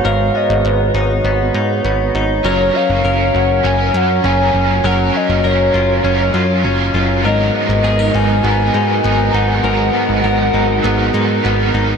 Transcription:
<<
  \new Staff \with { instrumentName = "Soft synth lead" } { \time 4/4 \key gis \dorian \tempo 4 = 100 eis''8 dis''8 b'4 r2 | cis''8 eis''4 fis''8 gis''8 fis''8 gis''4 | fis''8 dis''8 cis''2 r4 | dis''8 dis''4 gis''2 fis''8~ |
fis''2.~ fis''8 r8 | }
  \new Staff \with { instrumentName = "Clean electric guitar" } { \time 4/4 \key gis \dorian <gis, b dis' ais'>8 b4 dis'8 b8 dis'8 b8 dis'8 | <fis ais'>8 cis'8 ais'4 cis'4 cis'4 | <fis ais'>8 cis'8 ais'8 eis'8 cis'8 eis'8 cis'8 eis'8 | <gis, ais'>8 b8 gis'16 ais'16 dis'8 b8 dis'8 b8 dis'8 |
<gis, ais'>8 b8 ais'8 dis'8 b8 dis'8 b8 dis'8 | }
  \new Staff \with { instrumentName = "Overdriven electric guitar" } { \time 4/4 \key gis \dorian r1 | <fis cis' eis' ais'>8 <cis' ais'>4. <fis cis' ais'>4 <fis cis' eis' ais'>4 | <fis cis' ais'>8 <cis' eis' ais'>4. <fis cis' eis' ais'>4 <fis cis' eis' ais'>4 | <gis, dis fis b dis' ais'>2 <fis b dis' ais'>4 <fis b dis' ais'>4 |
<gis, dis fis b dis' ais'>2 <fis b dis' ais'>4 <fis b dis' ais'>4 | }
  \new Staff \with { instrumentName = "French horn section" } { \time 4/4 \key gis \dorian << { <gis fis'>1 | <fis cis'>1~ | <fis cis'>1 | <gis fis' ais'>1~ |
<gis fis' ais'>1 | } \\ { <b cis''>1~ | <b cis''>1~ | <b cis''>1 | b1~ |
b1 | } >> }
  \new Staff \with { instrumentName = "Analog synth bass" } { \clef bass \time 4/4 \key gis \dorian gis,,8 r16 gis,,16 gis,,8 gis,,8 gis,,8 gis,8 gis,,8 gis,,8 | fis,,8 r16 fis,,16 fis,,8 fis,,8 fis,,8 fis,8 fis,,8 fis,,8 | fis,,8 r16 fis,,16 fis,,8 fis,,8 fis,,8 fis,8 fis,,8 fis,,8 | gis,,8 r16 gis,,16 gis,,8 gis,,8 gis,,8 gis,8 gis,,8 gis,,8 |
gis,,8 r16 gis,,16 gis,,8 gis,,8 gis,,8 gis,8 gis,,8 gis,,8 | }
>>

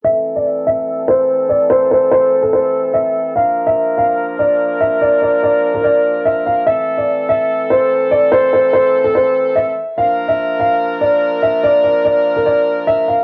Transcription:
<<
  \new Staff \with { instrumentName = "Grand piano" } { \time 4/4 \key a \phrygian \tempo 4 = 145 e''8. d''8. e''4 c''4 d''8 | c''8 c''8 c''8. a'16 c''4 e''4 | f''8. e''8. f''4 d''4 e''8 | d''8 d''8 d''8. bes'16 d''4 e''8 f''8 |
e''8. d''8. e''4 c''4 d''8 | c''8 c''8 c''8. a'16 c''4 e''4 | f''8. e''8. f''4 d''4 e''8 | d''8 d''8 d''8. bes'16 d''4 e''8 f''8 | }
  \new Staff \with { instrumentName = "Woodwind section" } { \time 4/4 \key a \phrygian <e a c' a'>1~ | <e a c' a'>1 | <f bes d' bes'>1~ | <f bes d' bes'>1 |
<e a c' a'>1~ | <e a c' a'>1 | <f bes d' bes'>1~ | <f bes d' bes'>1 | }
>>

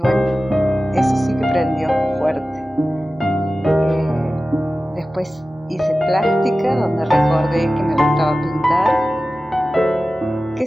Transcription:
<<
  \new Staff \with { instrumentName = "Grand piano" } { \time 4/4 \key c \minor \tempo 4 = 68 << { c''8 ees''8 g''8 f''8 g''4. f''8 | ees''4. r4 ees''16 f''16 f''4 | a''4 c'''8. b''16 a''8. fis''16 e''4 | } \\ { <ees' g'>2 <c'' ees''>2 | <g' bes'>2 r4 bes'4 | <c'' fis''>4 <fis'' a''>4 <c'' fis''>4 <a' c''>4 | } >> }
  \new Staff \with { instrumentName = "Grand piano" } { \clef bass \time 4/4 \key c \minor c,8 g,8 c2 ees8 g,8 | ees,8 bes,8 ees2 g8 bes,8 | d,8 a,8 d2 fis8 a,8 | }
>>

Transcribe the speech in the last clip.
bueno, eso sí que prendió fuerte. Eh, después hice plástica, donde recordé que me gustaba pintar, que